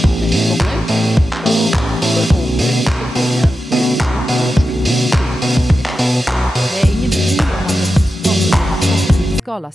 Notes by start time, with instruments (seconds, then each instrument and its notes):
0.03 analog synth bass A1, tine electric piano E3 A3 B3 C#4 G4, kick
0.32 analog synth bass A2, open hi-hat
0.60 analog synth bass A1, kick, clap
0.88 analog synth bass A2, open hi-hat
1.17 analog synth bass A1, kick
1.33 clap
1.45 analog synth bass A2, tine electric piano E3 A3 B3 C#4 G4, open hi-hat
1.74 analog synth bass A1, kick, clap
2.02 analog synth bass A2, open hi-hat
2.29 analog synth bass B1, tine electric piano D3 A3 B3 C#4 F#4, kick
2.59 analog synth bass B2, open hi-hat
2.87 analog synth bass B1, kick, clap
3.15 analog synth bass B2, open hi-hat
3.44 analog synth bass B1, kick
3.71 analog synth bass B2, tine electric piano D3 A3 B3 C#4 F#4, open hi-hat
4.00 analog synth bass B1, kick, clap
4.28 analog synth bass B2, open hi-hat
4.55 analog synth bass B1, tine electric piano D3 A3 B3 C#4 F#4, kick
4.85 analog synth bass B2, open hi-hat
5.13 analog synth bass B1, kick, clap
5.42 analog synth bass B2, open hi-hat
5.57 kick
5.70 analog synth bass B1, kick
5.86 clap
5.99 analog synth bass B2, open hi-hat
6.27 analog synth bass B1, clap
6.55 analog synth bass B2, open hi-hat
6.82 analog synth bass F#1, tine electric piano E3 F#3 A3 C#4 F#4, kick, shaker
7.12 analog synth bass F#2, open hi-hat, shaker
7.28 shaker
7.40 analog synth bass F#1, kick, clap, shaker
7.68 analog synth bass F#2, open hi-hat, shaker
7.84 shaker
7.96 analog synth bass F#1, kick, shaker
8.23 analog synth bass F#2, tine electric piano E3 F#3 A3 C#4 F#4, open hi-hat, shaker
8.41 shaker
8.53 analog synth bass F#1, kick, clap, shaker
8.81 analog synth bass F#2, open hi-hat, shaker
8.98 shaker
9.08 analog synth bass F#1, tine electric piano E3 F#3 A3 C#4 F#4, kick, shaker